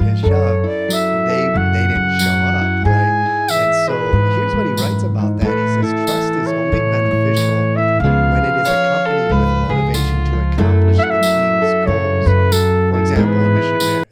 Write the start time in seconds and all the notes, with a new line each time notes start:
Already playing: G#2 F3 G#4
0.00 G#2 F4
0.23 F#2 A4
0.29 C#5
0.64 E4 D5
0.88 F#3, tambourine
0.93 E5
1.29 A4
1.54 F#2 C#3 F#5
1.95 F#2
2.19 F#3, tambourine
2.61 E4
2.85 G#2 G#4 G#5
3.26 E4
3.48 E3 E5, tambourine
3.89 G#4 B4
4.13 G#2
4.53 G#2
4.77 F#2, tambourine
5.19 G#2
5.41 A2 A4 B4
5.82 E4 A4
6.07 E3, tambourine
6.46 A4 C#5
6.72 A2
7.11 A2
7.36 E3, tambourine
7.76 E4 E5
8.00 C#2 C#3 F3 F5
8.04 B3 F4 G#4
8.44 F4
8.65 F3 C#5, tambourine
9.05 A4
9.29 C#2 G#2 B4
9.69 C#2 G#4
9.93 D3 F4, tambourine
10.33 F3
10.58 F#2 F#3 A3 E4 A4
10.97 E4 E5
11.03 F#5
11.10 E5
11.23 F#3, tambourine
11.62 A4
11.86 F#2 C#3 C#5
12.26 F#2 B4
12.51 F#3 A4, tambourine
12.92 E4 A4
13.16 G#2 E3 B3 E4 G#4 B4
13.56 E4
13.80 E3, tambourine